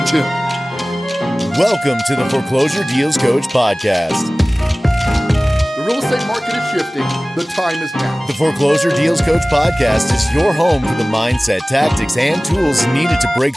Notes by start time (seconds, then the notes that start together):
Already playing: F5 C6
0.00 C2 C3 F3 G#3 C4 F4 G#4
0.23 A#5
0.48 G#5
0.71 F2 F3 G#3 C4 F4 G#4 C6
0.78 G#5
1.02 C#5
1.20 A#1 A#2 F3 A#3 C#4 G#4
1.51 F5
2.17 A#1 A#2 C#3 G3 A#3 C#4 G4
2.23 G5
2.58 G#5
2.65 A#1 A#2 A#3 C#4 G4
2.94 G5
3.13 C2 C3 E3 G3 C4 E4 G4
3.18 G5
3.41 A#5
3.66 G#5
3.89 G5
4.09 A#1 A#2 D#3 G3 A#3 D#4 G4 A#5
4.57 A#1 A#2 A#3 D#4 G4 D#5
4.83 F5
5.05 G#1 G#2 D#3 G#3 A#3 D#4 G#4
5.34 D#5
6.01 G1 G2 D3 G3 B3 F4 G4 G5
6.41 F5
6.50 D2 D3 B3 F4 G4
6.78 G5
6.97 C2 C3 F3 G#3 C4 F4 G#4 C6
7.24 G#5
7.48 G#5
7.93 C2 C3 E3 G3 C4 E4 G4 A#5
8.20 C6
8.42 G1 G2 C4 E4 G4 G#5
8.68 C#5
8.90 A#1 A#2 C#3 F3 A#3 C#4 F4
9.17 F5
9.86 G1 G2 C#3 G3 A#3 C#4 G4
9.91 G5
10.27 G#5
10.35 C#2 C#3 A#3 C#4 G4
10.64 G5
10.82 G#1 G#2 D#3 G#3 C4 D#4 G#4 G5
11.10 A#5
11.33 G#5
11.61 G5
11.80 G#1 G#2 C#3 F3 G#3 C#4 F4 G#4
11.86 A#5
12.28 G#1 G#2 C#4 F4 G#4 G#5
12.53 G#1 C5
12.60 G1
12.66 G#1
12.72 A1
12.76 A#1 A#2 C3 F3 A#3 C4 F4 A#4
13.04 F5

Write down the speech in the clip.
tuned. Welcome to the Foreclosure Deals Coach podcast. The real estate market is shifting. The time is now. The Foreclosure Deals Coach podcast is your home for the mindset, tactics, and tools needed to break